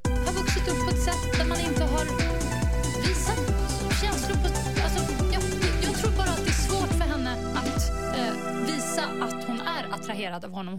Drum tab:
HH |xxoxxxoxxxoxxxox|xxoxxxooxxoxxxox|xxoxxxoxxxoxxxox|xxoxxxooxxoxxxox|
SH |x-xxx-xxx-xxx-xx|x-xxx-xxx-xxx-xx|x-xxx-xxx-xxx-xx|x-xxx-xxx-xxx-xx|
CP |----x-------x---|----x-------x---|----x-------x---|----x-------x---|
SD |----------------|----------------|----------------|----------------|
T2 |------o-o------o|------o---o--o-o|------o-o------o|------o---o--o-o|
BD |o---o---o---o---|o---o---o---o---|o---o---o---o---|o---o---o---o---|

HH |----------------|----------------|
SH |----------------|----------------|
CP |----------------|----------------|
SD |------oo--------|----------------|
T2 |----------------|----------------|
BD |o-------o-------|----------------|